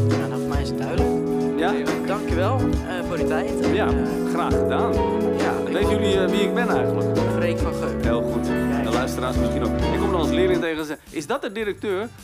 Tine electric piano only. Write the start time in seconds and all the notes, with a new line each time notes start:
Already playing: C#3 B3 E4 G#4 C#5
0.96 E3 B3 D4 G#4 F#5
3.17 E3 B3 D4 G#4 C#5
3.61 F3 B3 D4 G#4 F5
4.49 F#3 C#4 G#4 A4 B4 E5
5.22 F#3 C#4 G#4 A4 B4 F#5
5.82 F#3 C#4 G#4 A4 B4 E5
6.70 F#3 C#4 G#4 A4 B4 E5
7.14 A3 E4 F#4 G4 B4 C#5
8.03 D3 B3 E4 F#4 D5
9.35 D3 B3 E4 F#4 D5
10.23 B3 D4 E4 F#4 D5